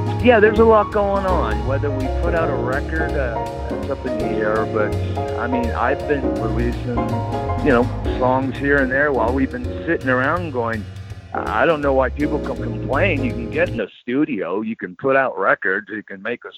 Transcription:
Already playing: G#2 F3 A#3 D#4 G#4
0.06 G#5, snare, ride
0.19 F2, ride
0.44 F3 A#3 D#4 G#4
0.56 D#2, hi-hat pedal, ride
0.81 C#6
0.91 C#2, ride
1.15 G#5, snare
1.28 C2 F3 A#3 D#4 G#4 A#5, snare, hi-hat pedal, ride
1.51 G#5, kick, ride
1.64 G#1
1.89 D#4 D#5
2.00 C2, hi-hat pedal, ride
2.05 F4 C5 C#5 F5
2.23 F3 A#3 D#4 G#4, ride
2.36 A#1 E5, ride
2.41 F4 C5 C#5 F5
2.73 C#2, hi-hat pedal, ride
2.96 F3 A#3 D#4 G#4 G#5, ride
3.00 C#5 F5
3.09 C2, ride
3.35 A#4 C#5 F5 A#5
3.46 C#2, hi-hat pedal, ride
3.69 G#3 C#4 F#4 C5, muted upright bass stroke, ride
3.82 F2, ride
4.05 D#4 D#5, muted upright bass stroke, snare
4.19 C3 F3 A#3 D#4 G#4, hi-hat pedal, ride
4.23 F4 C5 C#5 F5
4.55 G#2 F4 C5 C#5 F5, ride
4.78 F3 A#3 D#4 G#4
4.91 F#2, hi-hat pedal, ride
5.15 G#4 C#5 F5 G#5, ride
5.27 F2, ride
5.52 A#4 C#5 F5 A#5
5.63 D#2, hi-hat pedal, ride
5.83 E5
5.87 F4 C5 C#5 F5
6.00 C#2 D#5, ride
6.04 D#4
6.23 D#3 G#3 C#4 F#4 G#4 A#4 C#5
6.36 B1 F4 C5 C#5 F5, hi-hat pedal, ride
6.48 snare
6.59 snare, ride
6.72 A#1, snare, ride
6.95 D#3 G#3 C#4 F#4 C5 F5 G#5 C6, kick
7.08 G#1 C#5, hi-hat pedal, ride
7.12 A#4 F5 A#5
7.32 G#4 C#5 F5 G#5, snare, ride
7.46 F1 C5 F5 G#5 C6
7.57 snare
7.69 snare
7.81 G#1, snare, hi-hat pedal
8.04 D#3 G#3 C#4 F#4, kick, crash
8.17 A#1
8.41 snare
8.53 C2, hi-hat pedal, ride
8.78 F#3 C4 F4 A#4 C#5, ride
8.90 C#2
9.14 D#3 G#3 C#4 F#4 A#4, ride
9.27 D#2, hi-hat pedal, ride
9.51 ride
9.63 F2 F#3 C4 F4 A#4 C#5, ride
9.99 A#2, hi-hat pedal, ride
10.24 ride
10.36 G#2, ride
10.73 F#2, hi-hat pedal, ride
10.96 ride
11.09 F2, ride
11.34 F3 A#3 D#4 G#4 C5
11.46 D#2, hi-hat pedal, ride
11.70 snare, ride
11.83 C#2, ride
12.20 C2 F3 A#3 D#4 G#4 C#5, hi-hat pedal, ride
12.43 muted upright bass stroke, snare
12.56 A#1 F3 A#3 D#4 G#4 C5, ride
12.93 G#1, hi-hat pedal, ride
13.16 F3 A#3 D#4 G#4 C5, snare, ride
13.30 C2, ride
13.53 snare, ride
13.66 A#1, hi-hat pedal, ride

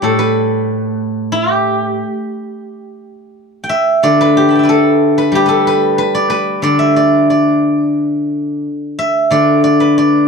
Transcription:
Already playing: G3 A3 B3 D4 E4 G4 B4
0.02 A2 A4
0.19 B4
1.32 G4
3.64 G5
3.69 E5
4.03 D3 D5
4.21 B4
4.37 G4
4.49 A5 B5
4.55 E5 G5
4.63 B4 D5
4.69 A4
5.18 B4
5.32 G3 G4
5.46 A4 B4
5.67 B4
5.98 B4
6.15 D5
6.30 B4
6.62 D3 D5
6.79 E5
6.96 D5
7.30 D5
8.99 E5
9.31 D3 D5
9.64 D5
9.80 B4
9.98 D5

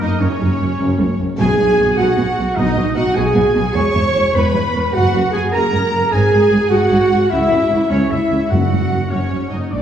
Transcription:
0.00 F#1 F#2 D#4 D#5
0.20 F#1 F#2 C#4 C#5
0.41 F#1 F#2
0.59 F#1 F#2
0.79 F#1 F#2
0.98 F#1 F#2
1.18 F#1 F#2
1.37 B1 B2 G#4 G#5
1.57 B1 B2
1.77 B1 B2
1.96 B1 B2 F#4 F#5
2.17 B1 B2
2.37 B1 B2
2.56 B1 B2 D#4 D#5
2.75 B1 B2
2.95 B1 B2 F#4 F#5
3.15 B1 B2 G#4 G#5
3.34 B1 B2
3.54 B1 B2
3.74 E1 E2 C#5 C#6
3.94 E1 E2
4.14 E1 E2
4.34 E1 E2 B4 B5
4.54 E1 E2
4.73 E1 E2
4.92 F#1 F#2 F#4 F#5
5.13 F#1 F#2
5.30 F#1 F#2 G#4 G#5
5.51 F#1 F#2 A#4 A#5
5.72 F#1 F#2
5.92 F#1 F#2
6.10 G#1 G#2 G#4 G#5
6.32 G#1 G#2
6.51 G#1 G#2
6.69 G#1 G#2 F#4 F#5
6.91 G#1 G#2
7.11 G#1 G#2
7.29 C#2 C#3 E4 E5
7.50 C#2 C#3
7.70 C#2 C#3
7.89 C#2 C#3 C#4 C#5
8.09 C#2 C#3 E4 E5
8.30 C#2 C#3
8.49 F#1 F#2 F#4 F#5
8.70 F#1 F#2
8.90 F#1 F#2
9.09 F#1 F#2 C#4 C#5
9.31 F#1 F#2
9.49 F#1 F#2 D#4 D#5
9.70 A#1 A#2 D4 D5

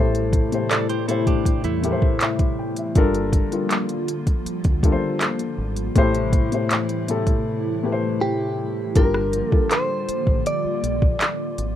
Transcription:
Already playing: A1 A2 C3 E3 G3 A3 E4 G4 A4 C5
0.15 closed hi-hat
0.33 kick, closed hi-hat
0.52 A2 A3 E4 G4 C5, closed hi-hat
0.71 A4 D5, clap, closed hi-hat
0.89 G4 C5, closed hi-hat
1.08 A2 A3 E4 G4 A4 C5, closed hi-hat
1.27 D4 G4, kick, closed hi-hat
1.45 muted fingered electric bass stroke, kick, closed hi-hat
1.64 E2 A3 E4, closed hi-hat
1.83 A2 A3 E4 G4 A#4, closed hi-hat
1.92 C5
2.02 kick
2.21 E5, clap, closed hi-hat
2.39 kick, closed hi-hat
2.59 G5
2.76 E5, closed hi-hat
2.95 G1 D3 F3 G3 A#3 D4 F4 A4 A#4, kick, closed hi-hat
3.15 closed hi-hat
3.33 kick, closed hi-hat
3.52 G3 D4 F4 A4 A#4, closed hi-hat
3.71 clap, closed hi-hat
3.89 closed hi-hat
4.08 closed hi-hat
4.27 kick, closed hi-hat
4.46 muted fingered electric bass stroke, closed hi-hat
4.64 D2, kick, closed hi-hat
4.83 G3 D4 F4 A4 A#4, kick, closed hi-hat
4.92 C5
5.21 clap, closed hi-hat
5.39 closed hi-hat
5.58 G#1
5.76 closed hi-hat
5.95 A1 A2 C3 E3 A3 E4 G4 C5, kick, closed hi-hat
6.15 closed hi-hat
6.33 kick, closed hi-hat
6.52 A2 A3 E4 G4 C5, closed hi-hat
6.71 clap, closed hi-hat
6.89 closed hi-hat
7.08 A2 A3 E4 G4 A4, closed hi-hat
7.27 kick, closed hi-hat
7.83 A2 A3 E4 G4 B4
7.92 C5
8.21 G4
8.95 G1 D3 F3 G3 A#3 D4 F4 G4 A#4, kick, closed hi-hat
9.14 cross-stick
9.33 closed hi-hat
9.50 G3 D4 F4 A4, muted fingered electric bass stroke, kick
9.54 A#4
9.71 C5, clap, closed hi-hat
10.08 muted fingered electric bass stroke, closed hi-hat
10.27 A1, kick
10.46 D5, closed hi-hat
10.65 muted fingered electric bass stroke
10.83 A#1, closed hi-hat
11.02 kick
11.21 clap, closed hi-hat
11.58 G#1, closed hi-hat

